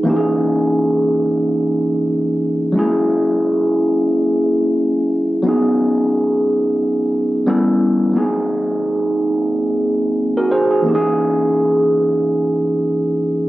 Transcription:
0.03 E3 A#3 C#4
0.08 D#4 G4
0.16 G#4
2.72 F#3 G#3 C#4
2.77 A#3 E4 G#4
5.42 F#3 B3 C#4
5.47 D#4 G#4
7.47 G3 B3 C#4 E4 A4
8.12 F#3 A#3 B3
8.16 D#4 G#4
8.22 C4
10.37 F#4 A#4
10.51 G#4 C5
10.71 G#4
10.82 E3 A#3 C#4
10.87 D#4 G4
10.95 G#4

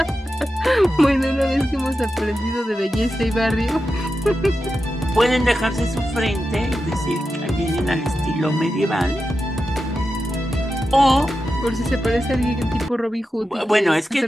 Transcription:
0.08 D2 G5, kick, closed hi-hat
0.27 A5, closed hi-hat
0.33 closed hi-hat
0.38 closed hi-hat
0.42 closed hi-hat
0.46 A5, closed hi-hat
0.57 closed hi-hat
0.65 snare, clap, closed hi-hat
0.84 D3 B5, kick, closed hi-hat
1.03 D2, kick, closed hi-hat
1.22 E5, closed hi-hat
1.41 F5, closed hi-hat
1.60 D2 G5, kick, closed hi-hat
1.79 A5, closed hi-hat
1.86 closed hi-hat
1.92 closed hi-hat
1.98 A5, closed hi-hat
2.04 closed hi-hat
2.08 closed hi-hat
2.13 closed hi-hat
2.17 snare, clap, closed hi-hat
2.36 B5, closed hi-hat
2.74 E5
2.93 A1 C3 A3 C4 E4 B4 E5, kick, closed hi-hat, crash
3.12 A3 G5, closed hi-hat
3.22 A1, kick
3.31 C3 A5, closed hi-hat
3.41 C2
3.50 C2 E3 A5, kick, closed hi-hat
3.60 kick
3.69 C3, snare, clap, closed hi-hat
3.88 A1 A3 B5, kick
4.07 C3, closed hi-hat
4.12 closed hi-hat
4.17 closed hi-hat
4.22 closed hi-hat
4.26 E3 E5, closed hi-hat
4.45 A1 C3 E5, kick, closed hi-hat
4.64 A3 G5, closed hi-hat
4.69 closed hi-hat
4.74 G1, kick, closed hi-hat
4.79 closed hi-hat
4.83 C3 A5, closed hi-hat
5.02 A1 E3 A5, kick, closed hi-hat
5.09 kick, closed hi-hat
5.15 closed hi-hat
5.21 C3, snare, clap, closed hi-hat
5.31 B1
5.40 A1 A3 B5, kick
5.59 C3, closed hi-hat
5.78 A1 E3 E5, kick, closed hi-hat
5.97 D2 D3 A3 D4 F4 D5 F5, kick, closed hi-hat
6.16 A3 G5, closed hi-hat
6.26 D2, kick
6.35 D3 A5, closed hi-hat
6.54 D2 F3 A5, kick, closed hi-hat
6.64 kick
6.73 D3, snare, clap, closed hi-hat
6.92 D3 A3 B5, kick
7.11 D3, closed hi-hat
7.16 closed hi-hat
7.21 closed hi-hat
7.25 closed hi-hat
7.30 F3 E5, closed hi-hat
7.49 D2 D3 F5, kick, closed hi-hat
7.68 A3 G5, closed hi-hat, open hi-hat
7.74 D3, kick, closed hi-hat
7.81 closed hi-hat
7.87 D3 A5, closed hi-hat
8.06 D3 F3 A5, kick, closed hi-hat
8.12 kick, closed hi-hat
8.19 closed hi-hat
8.25 D3
8.44 A3 B5
8.64 D3
8.82 F3 E5
9.01 A1 C3 C4 E4 B4 E5, kick, closed hi-hat
9.20 A3 G5, closed hi-hat
9.30 A1, kick
9.39 C3 A5, closed hi-hat
9.49 C2
9.58 C2 E3 A5, kick, closed hi-hat
9.68 kick
9.77 C3, snare, clap, closed hi-hat
9.96 A1 A3 B5, kick
10.15 C3, closed hi-hat
10.20 closed hi-hat
10.25 closed hi-hat
10.29 closed hi-hat
10.34 E3 E5, closed hi-hat
10.53 A1 C3 E5, kick, closed hi-hat
10.72 A3 G5, closed hi-hat
10.77 closed hi-hat
10.82 G1, kick
10.86 closed hi-hat
10.91 C3 A5, closed hi-hat
11.10 A1 E3 A5, kick, closed hi-hat
11.16 kick, closed hi-hat
11.22 closed hi-hat
11.29 C3, snare, clap, closed hi-hat
11.39 B1
11.48 A1 A3 B5, kick
11.67 C3, closed hi-hat
11.85 A1 E3 E5, kick, closed hi-hat
12.05 D2 D3 A3 D4 F4 D5 F5, kick, closed hi-hat
12.23 A3 G5, closed hi-hat
12.34 D2, kick
12.43 D3 A5, closed hi-hat
12.62 D2 F3 A5, kick, closed hi-hat
12.72 D2, kick
12.81 D3, snare, clap, closed hi-hat

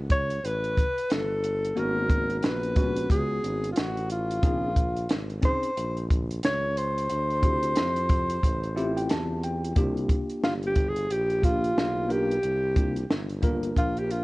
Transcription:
Already playing: C#2
0.10 C#5, kick, closed hi-hat
0.30 closed hi-hat
0.44 A1 B4, closed hi-hat
0.64 closed hi-hat
0.77 kick, closed hi-hat
0.98 closed hi-hat
1.10 G1 A4, snare, closed hi-hat
1.44 closed hi-hat
1.65 closed hi-hat
1.76 G#1 A#3 B3 C#4 F#4 A#4, closed hi-hat
2.10 kick, closed hi-hat
2.30 closed hi-hat
2.39 A#4, closed hi-hat
2.44 A#1 B4, snare
2.63 closed hi-hat
2.76 G#3 B3 C#4 F#4, kick, closed hi-hat
2.97 closed hi-hat
3.10 C#2 G#4, kick, closed hi-hat
3.44 G#1, closed hi-hat
3.64 closed hi-hat
3.73 F4, closed hi-hat
3.77 A1 F#4, snare
3.97 closed hi-hat
4.10 F4, closed hi-hat
4.31 closed hi-hat
4.42 A#1 C4 C#4 D#4 G#4, kick, closed hi-hat
4.76 kick, closed hi-hat
4.96 closed hi-hat
5.09 G#1, snare, closed hi-hat
5.30 closed hi-hat
5.42 C4 C#4 D#4 G#4 C5, kick, closed hi-hat
5.63 closed hi-hat
5.77 A#1, closed hi-hat
5.97 closed hi-hat
6.10 kick, closed hi-hat
6.30 closed hi-hat
6.43 C#2 C#5, snare, closed hi-hat
6.77 C5, closed hi-hat
6.98 closed hi-hat
7.09 D2, closed hi-hat
7.30 closed hi-hat
7.42 C4 E4 F4 G4, kick, closed hi-hat
7.63 closed hi-hat
7.76 F2, snare, closed hi-hat
7.96 closed hi-hat
8.09 kick, closed hi-hat
8.30 closed hi-hat
8.43 A1, kick, closed hi-hat
8.64 closed hi-hat
8.76 C4 E4 F4 G4 E5, closed hi-hat
8.97 G5, closed hi-hat
9.09 E2 A5, snare, closed hi-hat
9.43 G5, closed hi-hat
9.64 closed hi-hat
9.76 C2 A#3 D4 F4 G4, kick, closed hi-hat
9.97 closed hi-hat
10.10 kick, closed hi-hat
10.30 closed hi-hat
10.43 G1 F4, snare
10.63 G4, closed hi-hat
10.76 kick, closed hi-hat
10.89 G#4
10.96 closed hi-hat
11.11 A#1 G4, closed hi-hat
11.30 closed hi-hat
11.42 A#3 D4 F4 G4, kick, closed hi-hat
11.64 closed hi-hat
11.77 B1, snare
12.08 A#3 D4 F4 G4 A#4, closed hi-hat
12.31 closed hi-hat
12.43 C2, closed hi-hat
12.75 A#3 D4 F4 G4, kick, closed hi-hat
12.96 closed hi-hat
13.10 G1, snare
13.30 closed hi-hat
13.42 A#3 D4 F4 A#4, kick, closed hi-hat
13.63 closed hi-hat
13.77 A#1 F4, kick, closed hi-hat
13.97 G4, closed hi-hat
14.11 F4, closed hi-hat

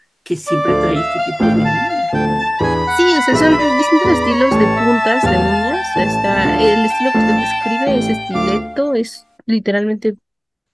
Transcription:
0.47 D5
0.67 D2 D3 F3 A3 D4 A4 F5
0.95 E5
1.18 F5
1.40 A1 A2 F3 A3 D4 A4 G5
1.65 A5
1.89 F5
2.11 D2 D3 F3 A3 D4 A4 G5 A5
2.39 A5
2.59 E2 E3 B3 D4 G#4 B5
2.63 G#5
2.87 F#5
3.32 B1 B2 E3 B3 D4 G#4 E5
3.51 E5
3.58 D5
4.04 E2 E3 B3 D4 G#4
4.30 C#5
4.51 A1 A2 E3 A3 C#4 G4 A5
4.77 E5
5.23 E1 E2 E3 A3 C#4 G4 F5
5.73 G5
5.95 A1 A2 E3 A3 C#4 G4 A5
6.26 B1
6.33 C2
6.37 C#2
6.42 D2 D3 F3 A3 D4 A4 F5
6.91 G5
7.14 A1 A2 F3 A3 D4 A4 F5
7.39 G5
7.63 F5
7.87 A1 A2 E3 A3 C#4 G4 G5
8.33 D2 A3 D4 F4 F5 D6

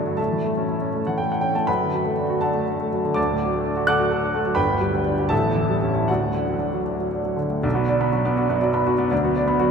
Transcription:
Already playing: F#2 D3 F#3 A3 D4 C#5 A5 C#6
0.07 F#4
0.17 A2 A4 E5 A5
0.32 E3
0.45 A3
0.57 C#4
0.68 E4
0.81 C#4
0.94 A3
1.07 E3 F#5
1.18 A3 G5
1.32 E4 F#5
1.41 C#4 G5
1.55 A3 A5
1.67 F#2 B4 F#5 B5
1.81 D3
1.93 F#3
2.05 A3
2.18 D4
2.30 F#4
2.41 D4 A4 F#5 A5
2.54 A3
2.66 D4
2.80 A3
2.93 F#3
3.05 D3
3.14 D2 D5 A5 D6
3.30 A2
3.43 F#3
3.54 A3
3.65 D4
3.77 F#4
3.87 A4 F#5 D6 F#6
3.99 F#4
4.11 A4
4.22 D4
4.34 A3
4.45 F#3
4.55 G1 B4 G5 B5
4.68 D2
4.80 G3
4.93 D2
5.05 D4
5.19 G4
5.29 A1 A4 E5 A5
5.43 E2
5.56 E3
5.70 G3
5.83 C#4
5.95 E4
6.08 D2 F#4 D5 F#5
6.21 A2
6.33 D3
6.47 F#3
6.59 D4
6.72 F#3
6.86 D4
6.99 F#3
7.13 D4
7.24 F#3
7.36 D3
7.49 A2
7.63 B1 D5
7.74 B3 F#4
7.88 D4 D5
8.01 B3 B5
8.12 F#3 F#4
8.25 B3 D5
8.37 D4 F#4
8.49 F#2 B3
8.61 F#3 D5
8.74 B3 B5
8.87 D4 F#4
8.98 B3 D5
9.11 D2 D5
9.24 B3 F#4
9.36 D4 D5
9.47 B3 B5
9.59 F#3 F#4

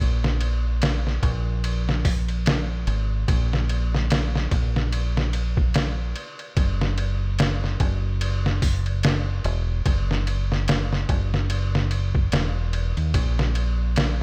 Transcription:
0.00 A#1
0.24 snare
0.41 ride
0.82 snare, ride
1.07 snare
1.23 A#1, kick, ride
1.64 ride
1.89 snare
2.05 kick, open hi-hat
2.28 ride
2.46 snare, ride
2.87 G#1, ride
3.28 A#1, kick, ride
3.53 snare
3.69 ride
3.94 snare
4.10 snare, ride
4.35 snare
4.51 A#1, kick, ride
4.76 snare
4.92 ride
5.17 snare
5.33 ride
5.57 kick
5.74 snare, ride
6.16 ride
6.39 ride
6.57 F#1, kick, ride
6.81 snare
6.98 ride
7.39 snare, ride
7.64 snare
7.80 F#1, kick, ride
8.21 ride
8.46 snare
8.62 kick, open hi-hat
8.86 ride
9.03 snare, ride
9.44 E1, ride
9.86 F#1, kick, ride
10.11 snare
10.27 ride
10.52 snare
10.68 snare, ride
10.93 snare
11.09 F#1, kick, ride
11.34 snare
11.50 ride
11.75 snare
11.91 ride
12.15 kick
12.32 E1, snare, ride
12.73 ride
12.97 D#2, ride
13.14 A#1, kick, ride
13.39 snare
13.55 ride
13.96 snare, ride

